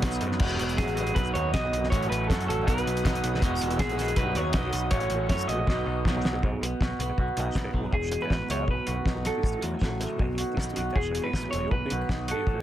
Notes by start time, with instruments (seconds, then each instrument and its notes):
Already playing: clean electric guitar B4, analog synth pad B4 F#5 D#6
0.02 picked electric bass B1, clean electric guitar B2 F#3 B3 D#4 F#4, kick, snare, closed hi-hat
0.12 closed hi-hat
0.21 picked electric bass F#2, closed hi-hat
0.32 snare
0.40 picked electric bass E1, clean electric guitar E2 B2 F#3 G#3 B3 F#4, analog synth pad G#4 E6, kick, crash
0.59 picked electric bass E1, closed hi-hat
0.69 closed hi-hat
0.77 picked electric bass A1, clean electric guitar F#3 G#3 B3 F#4 G#4, kick, snare, closed hi-hat
0.88 closed hi-hat
0.95 clean electric guitar F#3 G#3 B3 F#4, closed hi-hat
1.07 closed hi-hat
1.14 picked electric bass B1, clean electric guitar B2 F#3 B3 D#4 F#4 B4, analog synth pad B4, kick, closed hi-hat
1.18 analog synth pad D#6
1.34 picked electric bass D#2, clean electric guitar B3 D#4 F#4 C#5, closed hi-hat
1.52 picked electric bass B1, clean electric guitar B2 F#3 B3 D#4 F#4 D#5, kick, snare, closed hi-hat
1.72 picked electric bass B1, closed hi-hat
1.84 snare
1.90 picked electric bass A1, clean electric guitar A2 F#3 A3 C#4 F#4 C#5, analog synth pad F#5, kick, closed hi-hat
1.95 analog synth pad A4 C#6
2.03 closed hi-hat
2.10 picked electric bass A1, clean electric guitar B4, closed hi-hat
2.27 picked electric bass F#2, clean electric guitar F#3 A3 C#4 A4, kick, closed hi-hat
2.31 clean electric guitar F#4, snare
2.40 closed hi-hat
2.47 picked electric bass A1, clean electric guitar A3 C#4 F#4 A4, closed hi-hat
2.66 picked electric bass B1, clean electric guitar B2 F#3 B3 D#4 F#4 B4, analog synth pad B4 D#6, kick, closed hi-hat
2.78 closed hi-hat
2.84 picked electric bass B1, clean electric guitar B3 D#4 F#4, closed hi-hat
2.97 closed hi-hat
3.03 picked electric bass B1, clean electric guitar B2 F#3 B3 D#4 F#4, kick, snare, closed hi-hat
3.15 closed hi-hat
3.23 picked electric bass B1, closed hi-hat
3.35 snare
3.41 picked electric bass E1, clean electric guitar E2 B2 E3 G#3 B3 F#4, analog synth pad G#4 E6, kick, closed hi-hat
3.61 picked electric bass E1, closed hi-hat
3.70 closed hi-hat
3.79 picked electric bass A#1, clean electric guitar E3 G#3 G#4, kick, snare, closed hi-hat
3.89 closed hi-hat
3.97 clean electric guitar E3 G#3 B3 F#4, snare, closed hi-hat
4.08 closed hi-hat
4.16 picked electric bass B1, clean electric guitar B2 F#3 B3 D#4 F#4 B4, analog synth pad D#6, kick, closed hi-hat
4.20 analog synth pad B4
4.35 picked electric bass D#2, clean electric guitar B3 D#4 F#4 C#5, closed hi-hat
4.52 picked electric bass B1, clean electric guitar B2 F#3 B3 D#4 F#4 D#5, kick, snare, closed hi-hat
4.73 picked electric bass B1, closed hi-hat
4.91 picked electric bass A1, clean electric guitar A2 F#3 A3 C#4 F#4 C#5, analog synth pad A4 C#6, kick, closed hi-hat
5.00 closed hi-hat
5.10 picked electric bass A1, closed hi-hat
5.29 picked electric bass F#2, clean electric guitar F#3 A3 C#4 F#4 C#5, kick, snare, closed hi-hat
5.39 closed hi-hat
5.47 picked electric bass A#1, clean electric guitar A3 C#4 F#4 D#5, closed hi-hat
5.66 picked electric bass B1, clean electric guitar B2 F#3 B3 D#4 F#4, analog synth pad B4 D#6, kick, snare
5.86 picked electric bass B1, clean electric guitar B3 D#4 F#4
6.05 picked electric bass B1, clean electric guitar B2 F#3 B3 D#4 F#4, kick, snare
6.25 picked electric bass B1, snare
6.43 picked electric bass B1, clean electric guitar B2, kick
6.61 picked electric bass B1, clean electric guitar B3, closed hi-hat
6.80 picked electric bass B1, clean electric guitar F#4, kick, snare
6.99 picked electric bass B1, clean electric guitar B3, closed hi-hat
7.18 picked electric bass B1, clean electric guitar F#4, kick
7.37 picked electric bass B1, clean electric guitar D#4, closed hi-hat
7.55 picked electric bass B1, clean electric guitar B3, kick, snare
7.74 picked electric bass B1, clean electric guitar F#3, kick
7.93 picked electric bass E1, clean electric guitar E2 G#4, analog synth pad E3 G#3 F#4, kick
8.12 clean electric guitar B2, closed hi-hat
8.22 clean electric guitar B4
8.30 picked electric bass A1, clean electric guitar F#3, kick, snare
8.49 picked electric bass C#2, clean electric guitar G#3 C#5, closed hi-hat
8.68 picked electric bass B1, clean electric guitar B2 B4, analog synth pad D#3 B3 F#4, kick
8.87 picked electric bass B1, clean electric guitar F#4, closed hi-hat
9.05 picked electric bass B1, clean electric guitar D#4, kick, snare
9.25 clean electric guitar F#4 A4, snare, closed hi-hat
9.43 picked electric bass A1, clean electric guitar A2, analog synth pad C#3 A3, kick
9.61 picked electric bass E2, clean electric guitar F#3, closed hi-hat
9.81 picked electric bass A1, clean electric guitar F#3, kick, snare
10.00 clean electric guitar A3, closed hi-hat
10.19 picked electric bass B1, clean electric guitar B2, analog synth pad B3, kick
10.23 analog synth pad D#3
10.38 clean electric guitar F#4, closed hi-hat
10.57 picked electric bass B1, clean electric guitar D#4, kick, snare
10.76 picked electric bass B1, clean electric guitar F#4, closed hi-hat
10.95 picked electric bass E1, clean electric guitar E2 G#4, analog synth pad E3 G#3, kick
11.14 clean electric guitar B2, closed hi-hat
11.24 clean electric guitar B4
11.33 picked electric bass A1, clean electric guitar F#3, kick, snare
11.51 picked electric bass E1, clean electric guitar G#3 C#5, closed hi-hat
11.71 picked electric bass B1, clean electric guitar B2 B4, analog synth pad D#3 B3, kick
11.90 picked electric bass B1, clean electric guitar F#4, closed hi-hat
12.09 picked electric bass B1, clean electric guitar D#4, kick, snare
12.28 clean electric guitar F#4 A4, closed hi-hat
12.46 picked electric bass A1, clean electric guitar A2, analog synth pad C#3 A3, kick